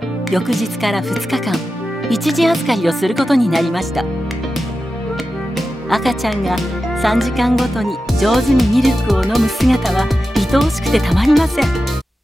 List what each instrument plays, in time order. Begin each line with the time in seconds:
0.01 analog polysynth A#2 F3 C4 D4, string section A#2 D4, clean electric guitar A#3 D4 A4
0.27 finger snap, muted clean electric guitar stroke
0.40 clean electric guitar A#3 D4 A4
0.53 snare
0.66 muted clean electric guitar stroke
0.78 muted clean electric guitar stroke
1.03 flute A#4
1.16 clean electric guitar A#3 D4 A4, finger snap
1.29 flute G4
1.53 clean electric guitar A#3 D4 A#4, snare
1.78 flute G4, muted clean electric guitar stroke
2.04 clean electric guitar A#3 D4 C5
2.29 finger snap, muted clean electric guitar stroke
2.42 clean electric guitar A#3 D4 A4
2.55 snare
2.67 muted clean electric guitar stroke
2.79 flute D4, muted clean electric guitar stroke
3.17 clean electric guitar A#3 D4 F4, flute D4, finger snap
3.43 flute F4
3.55 clean electric guitar A#3 D4 F4, snare
3.79 analog polysynth C2 D#3 G3 A#3, string section C3 D#3 A#3, clean electric guitar C4 D#4 A#4
4.30 finger snap, muted clean electric guitar stroke
4.43 clean electric guitar C4 D#4 A#4
4.56 snare
4.69 muted clean electric guitar stroke
4.81 muted clean electric guitar stroke
5.06 flute A#4
5.19 clean electric guitar C4 D#4 A#4, finger snap
5.31 flute G4
5.56 clean electric guitar C4 D#4 C5, snare
5.82 string section C4, flute G4, muted clean electric guitar stroke
6.07 clean electric guitar C4 D#4 A#4
6.32 finger snap, muted clean electric guitar stroke
6.45 clean electric guitar C4 D#4 A#4
6.58 flute F4, snare
6.71 flute F4, muted clean electric guitar stroke
6.83 flute F4, clean electric guitar F5, muted clean electric guitar stroke
7.08 clean electric guitar D#5
7.21 clean electric guitar C4 D#4 G4, finger snap
7.33 clean electric guitar F5
7.58 clean electric guitar C4 D#4 A#4 G5, snare
7.83 clean electric guitar A#5, muted clean electric guitar stroke
8.09 fingered electric bass A#1, analog polysynth A3 C4 D4 F4, string section A3 D5 A5, kick, closed hi-hat, crash
8.22 closed hi-hat
8.34 fingered electric bass A#1, clean electric guitar D4 F4 A4 A#4, finger snap, open hi-hat
8.47 fingered electric bass A#1, analog polysynth A3 C4 D4 F4, closed hi-hat
8.59 muted clean electric guitar stroke, kick, snare, closed hi-hat
8.73 closed hi-hat
8.84 analog polysynth A3 C4 D4 F4, clean electric guitar D4 F4 A4 A#4, open hi-hat
8.98 closed hi-hat
9.10 fingered electric bass F1, flute A#4, kick, closed hi-hat
9.23 finger snap, closed hi-hat
9.35 fingered electric bass D2, clean electric guitar D4 F4 A4 A#4, flute G4, open hi-hat
9.48 muted fingered electric bass stroke, closed hi-hat
9.60 fingered electric bass A#1, kick, snare, closed hi-hat
9.73 clean electric guitar D4 F4 A4 A#4, closed hi-hat
9.86 flute G4, open hi-hat
9.98 muted clean electric guitar stroke, closed hi-hat
10.11 fingered electric bass A#1, string section G4, kick, closed hi-hat
10.24 closed hi-hat
10.35 fingered electric bass A#1, clean electric guitar D4 F4 A4 A#4, finger snap, open hi-hat
10.49 fingered electric bass A#1, analog polysynth A3 C4 D4 F4, closed hi-hat
10.61 muted clean electric guitar stroke, kick, snare, closed hi-hat
10.74 closed hi-hat
10.86 analog polysynth A3 C4 D4 F4, clean electric guitar D4 F4 A4 A#4, flute D4, open hi-hat
10.99 closed hi-hat
11.11 fingered electric bass F1, kick, closed hi-hat
11.25 flute D4, finger snap, closed hi-hat
11.36 fingered electric bass D2, clean electric guitar D4 F4 A4 A#4, kick, open hi-hat
11.50 flute F4, muted fingered electric bass stroke, closed hi-hat
11.62 fingered electric bass C2, kick, snare, closed hi-hat
11.74 clean electric guitar D4 F4 A4 A#4, closed hi-hat
11.86 string section C4 A#4 D#5, clean electric guitar D#4 G4 A#4 C5, open hi-hat